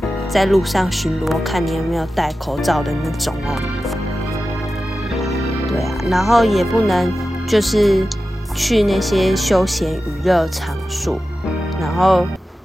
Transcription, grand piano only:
0.02 1.26 G#2 medium
0.02 1.30 B3 medium
0.02 1.30 F4 medium
0.02 1.30 G#4 medium
0.02 1.30 D#5 medium
1.30 2.53 A#2 medium
1.30 2.56 A#3 medium
1.30 2.57 D#4 medium
1.30 2.58 G4 medium
1.30 2.58 D#5 medium
2.57 3.80 A#2 medium
2.57 3.84 A#3 medium
2.57 3.84 D4 medium
2.57 3.85 F4 medium
2.57 3.85 D5 medium
3.84 5.07 G#2 medium
3.84 5.11 G#3 medium
3.84 5.10 C4 medium
3.84 5.11 D#4 medium
3.84 5.11 C5 medium
5.11 6.34 C3 medium
5.11 6.38 G3 medium
5.11 6.36 C4 medium
5.11 6.38 E4 medium
5.11 6.39 A#4 medium
6.37 8.88 G#3 medium
6.37 8.88 C4 soft
6.37 8.88 F4 medium
6.37 8.88 C5 medium
8.90 10.14 A#2 medium
8.90 11.41 G#3 medium
8.90 8.98 C4 soft
8.90 11.42 F4 medium
8.90 11.42 A#4 medium
8.97 11.44 D4 soft
11.44 12.36 D#3 medium
11.44 12.36 G3 medium
11.44 12.36 A#3 medium
11.44 12.36 D#4 medium
11.44 12.36 A#4 medium

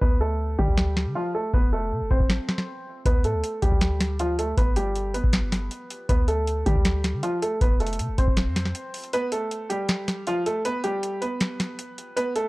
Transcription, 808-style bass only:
0.02 0.56 D2 loud
0.59 0.67 D3 loud
0.68 1.07 D2 loud
1.06 1.15 D3 loud
1.53 1.93 F1 loud
1.92 2.02 C3 loud
2.01 2.10 F1 loud
2.11 2.19 F1 loud
2.20 2.30 F1 loud
3.06 3.26 D2 loud
3.25 3.35 A2 loud
3.34 3.43 D2 loud
3.63 3.71 D2 loud
3.72 4.54 D2 loud
4.57 5.21 G1 loud
5.24 5.69 G1 loud
6.09 6.64 D2 loud
6.66 6.75 D3 loud
6.76 7.15 D2 loud
7.14 7.23 D3 loud
7.61 8.01 F1 loud
7.99 8.10 C3 loud
8.09 8.18 F1 loud
8.18 8.27 F1 loud
8.28 8.48 F1 loud
8.46 8.74 F2 medium

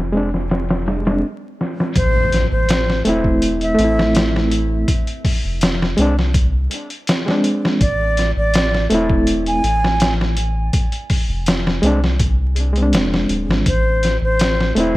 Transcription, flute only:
1.97 2.46 C5 loud
2.52 3.01 C5 medium
3.62 4.27 E5 loud
7.82 8.31 D5 loud
8.38 8.86 D5 loud
9.48 10.13 G#5 loud
13.68 14.17 C5 loud
14.24 14.72 C5 loud

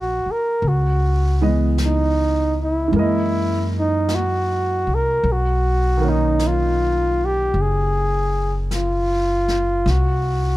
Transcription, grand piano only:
0.00 0.60 F#3 soft
0.00 0.61 A#3 soft
0.00 0.63 C#4 soft
0.00 0.65 F5 soft
1.41 2.86 E3 soft
1.41 2.90 G#3 soft
1.41 2.94 B3 soft
1.41 2.94 D#5 soft
2.88 5.22 E3 soft
2.88 5.23 G#3 soft
2.96 5.25 A#3 soft
2.96 5.27 D#5 soft
5.97 9.83 D#3 soft
5.97 9.85 A#3 soft
6.04 9.87 C#4 soft
6.04 9.89 D#4 soft

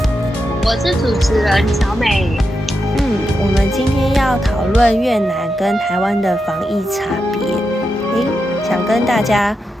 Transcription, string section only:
0.00 2.35 C#3 medium
0.00 4.41 G#3 medium
0.00 2.35 F4 medium
0.04 2.37 A#3 medium
2.40 4.73 D#3 medium
2.40 4.44 C4 medium
2.40 4.73 G5 medium
4.46 4.75 A#3 medium
4.46 4.75 C4 medium
7.09 9.13 F3 medium
7.09 9.13 G#3 medium
7.09 9.13 C4 medium
7.09 9.39 G5 medium
9.15 9.39 D#3 medium
9.15 9.39 G3 medium
9.15 9.39 C4 medium

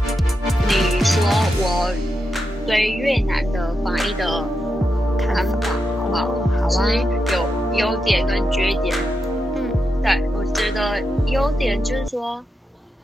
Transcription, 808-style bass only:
0.00 0.58 F1 loud
0.60 0.99 F1 loud
1.01 1.30 F2 loud
1.32 1.50 F2 loud
1.52 3.15 D#1 medium
3.17 4.79 D#1 medium
4.81 6.43 A#1 medium
6.45 8.08 A#1 medium
8.10 9.72 F1 medium
9.74 11.16 F1 medium
11.18 12.08 F1 medium

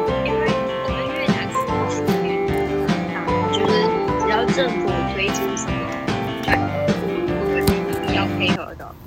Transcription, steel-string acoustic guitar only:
0.06 0.27 C3 medium
0.06 0.27 G3 medium
0.06 0.28 A#3 medium
0.06 0.27 E4 medium
0.06 0.25 G4 medium
0.26 0.46 A#3 soft
0.26 0.47 E4 soft
0.26 0.47 G4 medium
0.46 0.67 C3 medium
0.46 0.67 G3 medium
0.46 0.68 A#3 medium
0.46 0.67 E4 medium
0.46 0.65 G4 medium
0.66 0.86 A#3 soft
0.66 0.87 E4 soft
0.66 0.87 G4 medium
0.86 1.07 G3 medium
0.86 1.08 A#3 medium
0.86 1.07 E4 medium
0.86 1.05 G4 medium
1.06 1.27 A#3 medium
1.06 1.27 E4 medium
1.06 1.27 G4 medium
1.26 1.47 C3 medium
1.26 1.48 G3 medium
1.26 1.48 A#3 medium
1.26 1.47 E4 medium
1.26 1.45 G4 loud
1.47 1.68 A#3 soft
1.47 1.68 E4 soft
1.47 1.67 G4 medium
1.67 1.87 G2 medium
1.67 1.88 D3 medium
1.67 1.88 F3 medium
1.67 1.88 B3 medium
1.67 1.87 F4 medium
1.67 1.85 G4 loud
1.87 2.07 F3 soft
1.87 2.07 B3 soft
1.87 2.08 F4 medium
1.87 2.07 G4 medium
2.07 2.27 G2 medium
2.07 2.28 D3 medium
2.07 2.28 F3 medium
2.07 2.28 B3 medium
2.07 2.27 F4 medium
2.07 2.25 G4 medium
2.27 2.45 F3 soft
2.27 2.47 B3 soft
2.27 2.48 F4 medium
2.27 2.47 G4 medium
2.47 2.67 F3 medium
2.47 2.68 B3 medium
2.47 2.67 F4 medium
2.47 2.66 G4 medium
2.67 2.87 F3 soft
2.67 2.88 B3 medium
2.67 2.88 F4 medium
2.67 2.87 G4 medium
2.87 3.08 G2 medium
2.87 3.08 D3 medium
2.87 3.08 F3 medium
2.87 3.08 B3 loud
2.87 3.07 F4 loud
2.87 3.06 G4 loud
3.07 3.28 F3 soft
3.07 3.28 B3 medium
3.07 3.28 F4 soft
3.07 3.27 G4 medium
3.27 3.48 G2 medium
3.27 3.48 D3 medium
3.27 3.48 F3 medium
3.27 3.49 B3 medium
3.27 3.48 F4 medium
3.27 3.46 G4 medium
3.48 3.68 F3 soft
3.48 3.68 B3 soft
3.48 3.68 F4 soft
3.48 3.68 G4 medium
3.68 3.88 G2 medium
3.68 3.88 D3 medium
3.68 3.88 F3 medium
3.68 3.89 B3 medium
3.68 3.88 F4 loud
3.68 3.86 G4 medium
3.88 4.06 F3 medium
3.88 4.08 F4 soft
3.88 4.08 G4 medium
4.08 4.28 F3 medium
4.08 4.28 B3 medium
4.08 4.27 F4 medium
4.08 4.26 G4 medium
4.27 4.47 F3 soft
4.27 4.48 B3 soft
4.27 4.48 F4 medium
4.27 4.47 G4 soft
4.47 4.68 G2 medium
4.47 4.68 D3 medium
4.47 4.68 F3 medium
4.47 4.68 B3 medium
4.47 4.67 F4 medium
4.47 4.66 G4 medium
4.67 4.88 F3 soft
4.67 4.88 B3 soft
4.67 4.88 F4 soft
4.67 4.87 G4 soft
4.87 5.07 C3 medium
4.87 5.08 G3 medium
4.87 5.08 A#3 medium
4.87 5.08 E4 medium
4.87 5.06 G4 loud
5.07 5.27 A#3 soft
5.07 5.28 E4 medium
5.07 5.27 G4 medium
5.27 5.47 C3 medium
5.27 5.48 G3 medium
5.27 5.48 A#3 loud
5.27 5.47 E4 loud
5.27 5.46 G4 loud
5.47 5.67 A#3 soft
5.47 5.68 E4 medium
5.47 5.67 G4 medium
5.67 5.87 G3 medium
5.67 5.88 A#3 medium
5.67 5.87 E4 medium
5.67 5.85 G4 medium
5.87 6.07 A#3 medium
5.87 6.08 E4 medium
5.87 6.07 G4 medium
6.07 6.28 C3 medium
6.07 6.28 G3 medium
6.07 6.28 A#3 loud
6.07 6.28 E4 loud
6.07 6.26 G4 loud
6.27 6.48 A#3 soft
6.27 6.48 E4 medium
6.27 6.47 G4 medium
6.47 6.67 G2 medium
6.47 6.68 D3 medium
6.47 6.68 F3 medium
6.47 6.68 B3 medium
6.47 6.67 F4 medium
6.47 6.65 G4 medium
6.67 6.87 F3 soft
6.67 6.87 B3 soft
6.67 6.88 F4 medium
6.67 6.87 G4 medium
6.87 7.07 G2 medium
6.87 7.08 D3 medium
6.87 7.08 F3 medium
6.87 7.08 B3 medium
6.87 7.07 F4 loud
6.87 7.06 G4 medium
7.07 7.25 F3 soft
7.07 7.27 B3 soft
7.07 7.28 F4 medium
7.07 7.27 G4 medium
7.27 7.47 F3 medium
7.27 7.48 B3 medium
7.27 7.47 F4 medium
7.27 7.46 G4 medium
7.47 7.67 F3 soft
7.47 7.67 B3 soft
7.47 7.68 F4 soft
7.47 7.68 G4 soft
7.67 7.87 G2 medium
7.67 7.88 D3 medium
7.67 7.88 F3 medium
7.67 7.88 B3 medium
7.67 7.87 F4 medium
7.67 7.86 G4 medium
7.87 8.07 F3 soft
7.87 8.07 B3 soft
7.87 8.08 F4 medium
7.87 8.07 G4 soft
8.07 8.28 G2 medium
8.07 8.28 D3 loud
8.07 8.28 F3 medium
8.07 8.28 B3 loud
8.07 8.27 F4 loud
8.07 8.25 G4 loud
8.26 8.47 F3 soft
8.26 8.47 B3 medium
8.26 8.48 F4 medium
8.26 8.47 G4 medium
8.47 8.56 G2 medium
8.47 8.56 D3 medium
8.47 8.56 F3 medium
8.47 8.56 B3 loud
8.47 8.56 F4 loud
8.47 8.56 G4 loud

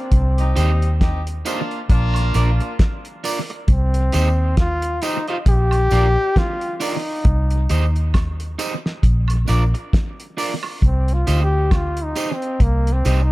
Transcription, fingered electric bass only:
0.12 0.53 C2 loud
0.57 1.42 D#2 medium
1.90 2.31 A#1 medium
2.35 2.59 A#1 medium
3.69 4.09 C2 loud
4.14 4.99 D#2 medium
5.47 5.87 A#1 loud
5.92 6.15 A#1 medium
7.25 7.66 C2 loud
7.70 8.55 D#2 medium
9.04 9.44 A#1 medium
9.49 9.72 A#1 medium
10.83 11.23 C2 loud
11.28 12.12 D2 medium
12.60 13.01 C2 loud
13.06 13.29 C2 medium

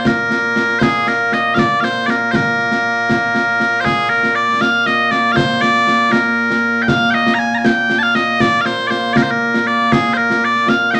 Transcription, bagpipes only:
0.00 10.99 A#2 medium
0.00 10.99 A#3 medium
0.07 0.79 A#4 medium
0.79 1.08 G#4 loud
0.79 0.83 C5 loud
1.08 1.33 A#4 medium
1.33 1.54 D#5 medium
1.54 1.59 F5 medium
1.59 1.80 D5 medium
1.80 2.06 C5 medium
1.80 1.84 F5 medium
2.06 2.10 D5 medium
2.10 2.31 A#4 medium
2.31 2.36 C5 medium
2.36 3.81 A#4 medium
3.81 3.85 C5 loud
3.85 4.09 G#4 loud
4.09 4.35 A#4 medium
4.35 4.61 D5 medium
4.61 4.86 F5 loud
4.86 5.11 D#5 loud
5.11 5.32 D5 medium
5.32 5.61 C5 loud
5.32 5.36 F5 loud
5.61 6.12 D5 loud
6.12 6.82 A#4 medium
6.82 6.88 G5 medium
6.88 7.11 F5 loud
7.11 7.34 D#5 loud
7.11 7.14 G5 loud
7.34 7.39 A#5 loud
7.39 7.55 G#5 loud
7.55 7.65 G#5 medium
7.55 7.58 A#5 medium
7.65 7.99 G5 medium
7.99 8.03 A5 loud
8.03 8.15 F5 loud
8.15 8.41 D#5 medium
8.41 8.61 D5 loud
8.61 8.66 F5 medium
8.66 8.87 C5 medium
8.87 9.13 C5 medium
8.87 8.90 D5 medium
9.13 9.23 A#4 medium
9.13 9.17 D5 medium
9.23 9.31 C5 medium
9.31 9.67 A#4 medium
9.67 9.92 D5 medium
9.92 10.14 G#4 loud
10.14 10.45 A#4 medium
10.14 10.17 C5 medium
10.45 10.69 D5 medium
10.69 10.91 F5 medium
10.91 10.99 D#5 medium
10.91 10.94 G5 medium

